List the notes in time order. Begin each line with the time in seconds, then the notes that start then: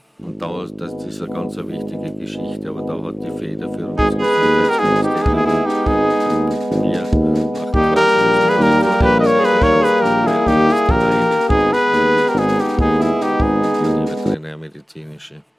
0.19 G#1
0.41 G#3 B3
0.84 G#3 B3
1.27 G#3 B3
1.69 G#3 B3
1.89 G#3 B3
2.32 G#3 B3
2.74 G#3 B3
3.17 G#3 B3
3.58 G#3 B3
3.79 G#3 B3
3.97 G#1 G#3 B3 D#4 G#4, kick
4.19 G#4 B4
4.23 snare
4.32 snare
4.41 D#2, snare
4.63 snare
4.69 G4 A#4
4.73 snare
4.79 D#4 G#4
4.84 G#1, snare
4.95 snare
5.02 D#4 G4
5.16 snare
5.22 D#4 G#4, kick
5.27 D#2
5.34 E4 G#4
5.43 E4 G#4
5.48 snare
5.66 D#4 G4, snare
5.83 G#1 D#4, kick
5.87 G#4
6.09 snare
6.19 snare
6.29 D#2, snare
6.50 snare
6.60 snare
6.70 G#1, snare
6.93 snare
7.04 snare
7.12 D#2, kick
7.34 snare
7.54 snare
7.73 D#2 G3 A#3 D#4 G4, kick
7.95 G4 A#4, snare
8.07 snare
8.17 A#1, snare
8.40 snare
8.48 G#4 B4, snare
8.57 D#2 G4, snare
8.63 A#4
8.70 snare
8.80 G4, snare
8.84 A#4
8.91 snare
9.01 A#1 G4 B4, kick
9.18 A#4 B4 D#5
9.23 snare
9.27 C#5
9.40 G#4, snare
9.45 B4
9.60 D#2 A#4 C#5, kick
9.82 G#4 B4, snare
10.01 A#1 G4 A#4, snare
10.25 E4 G#4, snare
10.46 D#2 D#4 G4, kick, snare
10.69 E4 G#4, snare
10.89 A#1 G4 A#4, kick
10.99 snare
11.10 snare
11.20 snare
11.31 snare
11.40 snare
11.48 G#1 G#3 B3 D#4 G#4, kick
11.72 G#4 B4, snare
11.93 D#2, snare
12.16 snare
12.26 G4 A#4, snare
12.34 G#1, snare
12.38 D#4 G#4
12.48 snare
12.58 D#4 G4, snare
12.68 snare
12.78 D#2 D#4 G#4, kick
12.99 E4, snare
13.04 G#4
13.20 D#4 G4, snare
13.39 G#1 D#4, kick
13.43 G#4
13.63 snare
13.73 snare
13.81 D#2, snare
14.06 snare
14.16 snare
14.24 G#1, snare